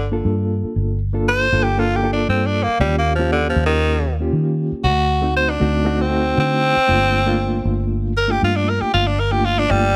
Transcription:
0.00 0.21 G1 medium
0.11 0.97 A#3 medium
0.11 0.97 D4 medium
0.11 0.98 F4 medium
0.11 0.98 A4 medium
0.25 0.61 G2 medium
0.64 muted fingered electric bass stroke soft
0.76 1.48 G1 medium
1.13 1.46 A#3 medium
1.13 1.46 D4 medium
1.13 1.46 F4 medium
1.13 1.47 A4 medium
1.28 1.65 C5 loud
1.52 2.25 G1 medium
1.52 1.74 A#3 medium
1.52 1.74 D4 medium
1.52 1.74 F4 medium
1.52 1.75 A4 medium
1.63 1.80 G4 loud
1.77 1.99 A#3 medium
1.77 2.00 D4 medium
1.77 2.00 F4 medium
1.77 1.97 F4 medium
1.77 2.00 A4 medium
1.96 2.12 G4 medium
2.03 2.68 A#3 medium
2.03 2.68 D4 medium
2.03 2.68 F4 medium
2.03 2.69 A4 medium
2.13 2.29 D4 medium
2.29 2.65 G2 medium
2.29 2.47 C4 medium
2.46 2.64 D4 medium
2.63 2.80 A#3 medium
2.68 muted fingered electric bass stroke soft
2.79 3.52 D#2 medium
2.79 2.97 G3 loud
2.79 3.12 A#3 medium
2.79 3.13 C#4 medium
2.79 3.13 F4 medium
2.79 3.13 G4 medium
2.98 3.14 A#3 medium
3.15 3.31 F3 medium
3.15 4.04 A#3 medium
3.15 4.04 C#4 medium
3.20 4.04 F4 medium
3.20 4.05 G4 medium
3.32 3.48 D3 loud
3.49 3.65 F3 medium
3.56 4.29 D#2 medium
3.66 4.15 D#3 loud
4.20 4.84 A#3 medium
4.20 4.84 C#4 medium
4.20 4.85 F4 medium
4.20 4.85 G4 medium
4.33 4.69 D#3 medium
4.72 muted fingered electric bass stroke soft
4.84 5.57 D2 medium
4.84 5.34 F#4 loud
5.21 5.54 A3 medium
5.21 5.54 C4 medium
5.21 5.55 D#4 medium
5.21 5.55 F#4 medium
5.36 5.51 C5 loud
5.50 6.03 D4 medium
5.60 6.33 D2 medium
5.60 5.82 A3 medium
5.60 5.82 C4 medium
5.60 5.82 D#4 medium
5.60 5.83 F#4 medium
5.85 6.07 A3 medium
5.85 6.07 C4 medium
5.85 6.08 D#4 medium
5.85 6.08 F#4 medium
6.01 6.37 C4 medium
6.09 6.75 A3 medium
6.09 6.76 C4 medium
6.09 6.76 D#4 medium
6.09 6.76 F#4 medium
6.37 6.73 D3 medium
6.37 7.88 C4 loud
6.76 muted fingered electric bass stroke soft
6.87 7.61 G1 medium
6.87 7.20 A3 medium
6.87 7.20 A#3 medium
6.87 7.20 D4 medium
6.87 7.21 F4 medium
7.25 8.12 A3 medium
7.25 8.12 A#3 medium
7.25 8.12 D4 medium
7.25 8.13 F4 loud
7.65 8.38 G1 medium
8.17 8.33 A#4 loud
8.28 9.14 A3 medium
8.28 9.14 A#3 medium
8.28 9.14 D4 medium
8.28 9.15 F4 medium
8.28 8.42 G4 medium
8.42 8.78 G2 medium
8.42 8.57 F4 medium
8.56 8.71 D4 medium
8.70 8.83 A#4 medium
8.81 8.92 G4 medium
8.81 muted fingered electric bass stroke soft
8.94 9.66 G1 medium
8.94 9.08 F4 loud
9.07 9.21 D4 medium
9.19 9.33 A#4 medium
9.31 9.63 A3 medium
9.31 9.64 A#3 medium
9.31 9.64 D4 medium
9.31 9.64 F4 medium
9.31 9.46 G4 medium
9.45 9.60 F4 loud
9.59 9.72 D4 loud
9.69 9.96 G1 medium
9.69 9.96 G3 loud
9.69 9.91 A3 medium
9.69 9.91 A#3 medium
9.69 9.91 D4 medium
9.69 9.91 F4 medium

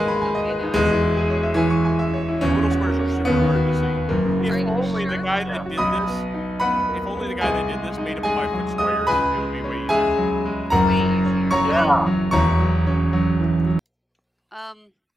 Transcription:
0.00 0.71 G#1 medium
0.00 0.72 G#2 medium
0.00 0.78 D#3 medium
0.00 0.72 G#3 loud
0.00 0.78 A#3 loud
0.00 0.63 D#4 medium
0.00 0.79 G#4 medium
0.00 0.49 B4 medium
0.00 0.35 D#5 medium
0.00 0.16 G#5 medium
0.08 0.30 B5 medium
0.22 0.44 G#5 medium
0.35 0.57 D#5 medium
0.49 0.71 B4 medium
0.63 0.76 D#4 medium
0.74 2.38 E1 medium
0.74 2.39 E2 medium
0.74 1.57 G#3 loud
0.90 1.12 E3 medium
1.04 1.25 E4 medium
1.17 1.39 G#4 medium
1.30 1.52 C#5 medium
1.43 1.66 E5 medium
1.54 2.41 E3 loud
1.54 1.79 G#5 medium
1.70 1.93 C#6 medium
1.85 2.08 G#5 medium
1.99 2.22 E5 medium
2.14 2.37 C#5 medium
2.28 2.43 E4 medium
2.41 3.24 E1 medium
2.41 3.24 E2 medium
2.41 3.26 C#4 loud
2.57 2.79 E3 medium
2.71 2.93 F#4 medium
2.86 3.08 A#4 medium
2.99 3.21 C#5 medium
3.13 3.27 F#5 medium
3.25 4.09 D#2 medium
3.25 4.10 B3 loud
3.41 3.63 D#3 medium
3.55 3.77 F#4 medium
3.68 3.91 B4 medium
3.82 4.05 F#5 medium
3.97 4.11 B4 medium
4.09 5.75 F#1 medium
4.09 5.75 F#2 medium
4.09 5.50 A#3 medium
4.25 4.48 C#3 soft
4.40 4.62 F#4 soft
4.53 4.76 C#5 medium
4.68 4.90 F#5 medium
4.81 5.04 C#5 medium
4.95 5.18 C#6 medium
5.09 5.32 F#6 medium
5.23 5.46 C#6 medium
5.37 5.60 F#5 medium
5.52 5.74 C#5 medium
5.66 5.80 F#4 medium
5.78 7.40 B1 medium
5.78 6.58 D#5 medium
5.78 6.58 B5 medium
5.78 6.61 D#6 loud
6.07 6.51 B3 medium
6.34 6.78 D#4 medium
6.60 7.06 B3 medium
6.60 7.39 B4 medium
6.60 7.40 F#5 medium
6.60 7.43 B5 loud
6.89 7.16 A#3 medium
7.17 7.44 B3 medium
7.41 9.05 C2 medium
7.41 8.22 G#4 medium
7.41 8.21 D#5 medium
7.41 8.22 G#5 loud
7.71 8.15 G#3 medium
7.98 8.42 D#4 medium
8.23 8.70 G#3 medium
8.23 8.77 G#4 medium
8.23 8.77 D#5 medium
8.23 8.80 G#5 loud
8.53 8.81 F#3 medium
8.78 9.08 G#3 medium
8.78 9.06 D#5 medium
8.78 9.07 D#6 loud
9.07 10.68 C#2 medium
9.07 9.86 B4 loud
9.07 9.86 G#5 medium
9.07 9.90 B5 loud
9.37 9.80 G#3 medium
9.64 10.07 C#4 medium
9.89 10.34 G#3 medium
9.89 10.67 G#4 loud
9.89 10.67 E5 medium
9.89 10.71 G#5 loud
10.17 10.45 F#3 medium
10.45 10.72 G#3 medium
10.70 12.29 F#1 medium
10.70 12.30 F#2 loud
10.70 11.49 A#4 medium
10.70 11.49 F#5 medium
10.70 11.50 A#5 loud
11.00 11.43 F#3 medium
11.26 11.69 C#4 medium
11.51 11.96 F#3 medium
11.51 12.02 C#5 loud
11.51 12.02 A#5 loud
11.51 12.05 C#6 loud
11.80 12.07 E3 medium
12.06 12.33 F#3 medium
12.31 13.79 E1 medium
12.31 13.79 E2 medium
12.31 13.79 C#5 loud
12.31 13.79 A#5 loud
12.31 13.79 C#6 loud
12.60 13.02 F#3 medium
12.87 13.29 C#4 medium
13.13 13.55 F#3 medium
13.39 13.66 E3 medium
13.66 13.79 F#3 medium

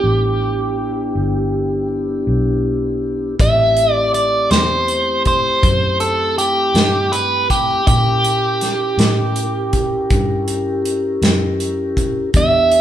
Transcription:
0.00 1.12 A1 medium
0.00 3.35 B3 medium
0.00 3.35 D4 medium
0.00 3.35 E4 medium
0.00 1.88 G4 medium
0.00 3.35 G4 medium
1.15 2.24 G1 medium
2.27 3.36 B1 medium
3.39 4.48 A1 medium
3.39 7.83 A3 medium
3.39 7.83 C4 medium
3.39 7.82 E4 medium
3.39 7.83 G4 medium
3.39 3.93 E5 medium
3.39 kick medium
3.39 closed hi-hat medium
3.77 closed hi-hat soft
3.93 4.11 D5 medium
4.14 4.49 D5 medium
4.14 closed hi-hat soft
4.51 5.60 E2 medium
4.51 5.22 C5 medium
4.51 snare medium
4.51 closed hi-hat medium
4.88 closed hi-hat soft
5.25 5.97 C5 medium
5.25 kick medium
5.25 closed hi-hat medium
5.63 6.71 F#2 medium
5.63 kick medium
5.63 closed hi-hat medium
6.00 6.35 A4 medium
6.00 closed hi-hat medium
6.38 7.15 G4 medium
6.38 closed hi-hat medium
6.74 7.83 G2 medium
6.74 snare loud
6.74 closed hi-hat medium
7.12 7.47 B4 medium
7.12 closed hi-hat medium
7.50 7.87 G4 medium
7.50 kick medium
7.50 closed hi-hat medium
7.87 8.95 A#2 medium
7.87 12.30 C#4 medium
7.87 12.30 E4 medium
7.87 12.30 G4 medium
7.87 10.81 G4 medium
7.87 12.30 A#4 medium
7.87 kick loud
7.87 closed hi-hat medium
8.24 closed hi-hat medium
8.61 snare soft
8.61 closed hi-hat medium
8.98 10.07 A2 medium
8.98 snare medium
8.98 closed hi-hat medium
9.36 closed hi-hat medium
9.73 kick medium
9.73 closed hi-hat medium
10.10 11.19 G2 medium
10.10 kick medium
10.10 closed hi-hat medium
10.48 closed hi-hat medium
10.85 closed hi-hat soft
11.22 12.30 F#2 medium
11.22 snare medium
11.22 closed hi-hat medium
11.60 closed hi-hat medium
11.97 kick medium
11.97 closed hi-hat medium
12.34 12.80 E2 medium
12.34 12.80 B3 medium
12.34 12.80 D4 medium
12.34 12.80 E4 medium
12.34 12.80 G4 medium
12.34 12.80 E5 medium
12.34 kick loud
12.34 closed hi-hat medium
12.72 closed hi-hat medium

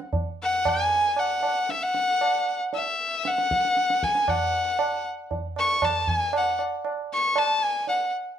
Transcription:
0.00 tabla te medium
0.13 tabla tin medium
0.13 tabla ge medium
0.43 0.70 F#5 medium
0.65 1.21 G#5 loud
0.65 tabla na medium
0.65 tabla ge medium
1.16 1.72 F#5 medium
1.16 tabla na medium
1.43 tabla na medium
1.69 1.84 E5 medium
1.69 tabla te medium
1.83 2.61 F#5 loud
1.94 tabla te medium
2.21 tabla na medium
2.73 3.29 E5 medium
2.73 tabla tin medium
3.25 4.05 F#5 medium
3.25 tabla te medium
3.38 tabla te medium
3.51 tabla ke medium
3.65 tabla te medium
3.77 tabla te medium
3.90 tabla te medium
4.03 4.31 G#5 medium
4.03 tabla ke medium
4.15 tabla te medium
4.28 5.06 F#5 medium
4.28 tabla na medium
4.28 tabla ge medium
4.79 tabla na medium
5.31 tabla tin medium
5.31 tabla ge medium
5.56 5.86 C#6 loud
5.56 tabla na medium
5.82 6.11 A5 medium
5.82 tabla na medium
5.82 tabla ge medium
6.07 6.35 G#5 medium
6.07 tabla ge medium
6.33 tabla na medium
6.37 6.60 F#5 medium
6.59 tabla na medium
6.85 tabla na medium
7.14 7.40 C#6 medium
7.36 7.65 A5 loud
7.36 tabla na medium
7.64 7.88 G#5 medium
7.87 8.12 F#5 medium
7.87 tabla tin medium

